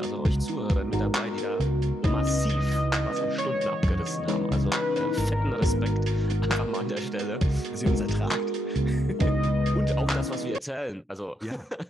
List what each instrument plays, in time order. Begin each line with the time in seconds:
Already playing: fm electric piano G#3 B3 D#4 F#4 B4, ambient pad G#3 B3 F#4 A#5
0.03 closed hi-hat
0.25 fretless electric bass C#2, kick, closed hi-hat
0.48 closed hi-hat
0.70 kick, closed hi-hat
0.91 fretless electric bass G#1, fm electric piano G#3 B3 D#4 F#4 A#4, closed hi-hat
1.14 clap, closed hi-hat
1.38 closed hi-hat
1.59 fretless electric bass C#2, closed hi-hat
1.82 closed hi-hat
2.02 fretless electric bass C#2, ambient pad C#3 E3 B3 D#5, fm electric piano G#3 C#4 D#4 E4 B4, soft synth lead D#5, kick, closed hi-hat
2.27 closed hi-hat
2.49 closed hi-hat
2.71 closed hi-hat
2.93 clap, closed hi-hat
3.16 closed hi-hat
3.38 soft synth lead C#5, closed hi-hat
3.61 closed hi-hat
3.83 fretless electric bass F#2, kick, closed hi-hat
4.06 closed hi-hat
4.27 fm electric piano G#3 C#4 D#4 E4 B4, closed hi-hat
4.51 fretless electric bass C#2, closed hi-hat
4.72 soft synth lead B4, clap, closed hi-hat
4.96 closed hi-hat
5.17 fretless electric bass G#1, ambient pad G#3 B3 F#4 A#4, soft synth lead A#4, closed hi-hat
5.60 fretless electric bass G#1, fm electric piano G#3 B3 D#4 F#4 A#4, kick, closed hi-hat
5.86 closed hi-hat
6.06 closed hi-hat
6.30 closed hi-hat
6.51 clap, closed hi-hat
6.74 closed hi-hat
6.97 ambient pad G#4, closed hi-hat
7.19 closed hi-hat
7.41 fretless electric bass C#2, kick, closed hi-hat
7.65 closed hi-hat
7.84 fm electric piano G#3 B3 D#4 F#4 A#4, kick, closed hi-hat
8.08 fretless electric bass G#1, closed hi-hat
8.31 clap, closed hi-hat
8.54 closed hi-hat
8.76 fretless electric bass C#2, closed hi-hat
9.19 fretless electric bass C#2, ambient pad C#3 E3 B3 D#5, fm electric piano G#3 C#4 D#4 E4 B4, soft synth lead D#5, kick, closed hi-hat
9.43 closed hi-hat
9.66 closed hi-hat
9.88 closed hi-hat
10.10 clap, closed hi-hat
10.33 closed hi-hat
10.55 soft synth lead C#5, closed hi-hat